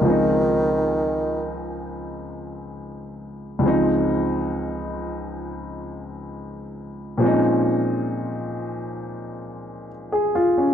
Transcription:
Already playing: bassoon D#3
0.01 grand piano C#2 F3
0.06 grand piano G#3 C4
0.10 grand piano D#4
3.59 grand piano C#2 E3
3.63 grand piano G#3 C4
3.68 grand piano F3 D#4
7.18 grand piano A#2 F3 G#3
7.23 grand piano C4 C#4 D#4
10.12 grand piano G#4
10.35 grand piano F4
10.58 grand piano C#4

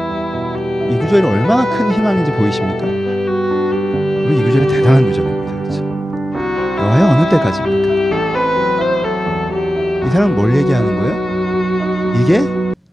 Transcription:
Already playing: grand piano E2 G3 B3 E4, viola E4
0.09 grand piano G3
0.33 grand piano B2
0.55 grand piano G3, viola G4
0.80 grand piano E4
1.00 grand piano B2, viola A4
1.26 grand piano B3
1.44 viola B4
1.49 grand piano G3
1.70 grand piano E4
1.90 grand piano G3, viola A4
2.16 grand piano B2
2.38 grand piano G3
2.61 grand piano E4
2.82 grand piano G2, viola G4
3.06 grand piano B3
3.27 grand piano G3, viola F#4
3.51 grand piano D4
3.72 grand piano G3, viola G4
3.94 grand piano D3
4.16 grand piano G3
4.38 grand piano D4
4.60 grand piano D3
4.81 grand piano B3
5.03 grand piano G3
5.26 grand piano D4
5.47 grand piano G3
5.70 grand piano D3
5.90 grand piano G3
6.13 grand piano D4
6.35 grand piano C2, viola F#4
6.57 grand piano C4
6.76 grand piano G3, viola E4
7.00 grand piano E4
7.22 grand piano G3
7.44 grand piano G2
7.65 grand piano G3, viola G4
7.89 grand piano E4
8.11 grand piano A1, viola A4
8.33 grand piano C4, viola B4
8.56 grand piano F#3
8.78 grand piano E4, viola C5
9.02 grand piano F#3, viola A4
9.26 grand piano E2
9.52 grand piano F#3, viola G4
9.76 grand piano E4
10.02 grand piano B1, viola F#4
10.27 grand piano B3
10.52 grand piano F#3
10.78 grand piano D#4
11.04 grand piano F#3
11.28 grand piano F#2
11.54 grand piano F#3
11.80 grand piano D#4
12.05 grand piano F#2
12.30 grand piano B3
12.55 grand piano F#3

